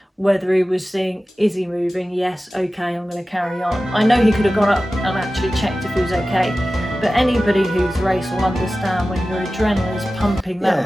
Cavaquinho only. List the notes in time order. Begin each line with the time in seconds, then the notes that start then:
3.70 E4 B4 C5 E5
3.86 B4 C5 E5
4.00 muted cavaquinho stroke
4.14 B4 C5 E5
4.31 E4 B4 C5 E5
4.47 B4 C5 E5
4.74 B4 C5 E5
4.92 E4 B4 C5 E5
5.07 B4 C5 E5
5.21 muted cavaquinho stroke
5.35 B4 C5 E5
5.52 E4 B4 C5 E5
5.68 B4 C5 E5
5.97 B4 C5 E5
6.14 F4 A4 B4 D5
6.30 A4 B4 D5
6.43 muted cavaquinho stroke
6.57 A4 B4 D5
6.74 F4 A4 B4 D5
6.89 A4 B4 D5
7.17 A4 B4 D5
7.34 E4 G#4 B4 D5
7.49 G#4 B4 D5
7.63 muted cavaquinho stroke
7.77 G#4 B4 D5
7.93 E4 G#4 B4 D5
8.10 G#4 B4 D5
8.39 G#4 B4 D5
8.55 G4 C5 E5 A5
8.71 C5 E5 A5
8.84 muted cavaquinho stroke
8.99 C5 E5 A5
9.16 G4 C5 E5 A5
9.32 C5 E5 A5
9.60 C5 E5 A5
9.77 G4 C5 E5 A5
9.92 C5 E5 A5
10.07 muted cavaquinho stroke
10.20 C5 E5 A5
10.37 G4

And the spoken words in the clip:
whether he was seeing is he moving yes okay i'm going to carry on i know he could have gone up and actually checked if he was okay but anybody who's raced will understand when your adrenaline's pumping that Yeah.